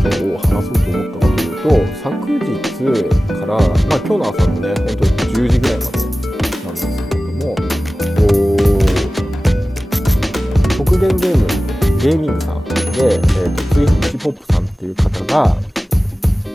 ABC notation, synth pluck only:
X:1
M:4/4
L:1/16
Q:"Swing 16ths" 1/4=102
K:Bm
V:1 name="Synth pluck"
[F,A,B,D]3 [F,A,B,D]3 [F,A,B,D]2 [F,A,B,D]3 [F,A,B,D]3 [F,A,B,D]2 | [E,G,B,D]3 [E,G,B,D]3 [E,G,B,D]2 [E,G,B,D]3 [E,G,B,D]3 [E,G,B,D]2 | [F,A,B,D]3 [F,A,B,D]3 [F,A,B,D]2 [F,A,B,D]3 [F,A,B,D]3 [F,A,B,D]2 | [E,G,B,D]3 [E,G,B,D]3 [E,G,B,D]2 [E,G,B,D]3 [E,G,B,D]3 [E,G,B,D]2 |
[F,A,B,D]3 [F,A,B,D]3 [F,A,B,D]2 [F,A,B,D]3 [F,A,B,D]3 [F,A,B,D]2 | [E,G,B,D]3 [E,G,B,D]3 [E,G,B,D]2 [E,G,B,D]3 [E,G,B,D]3 [E,G,B,D]2 |]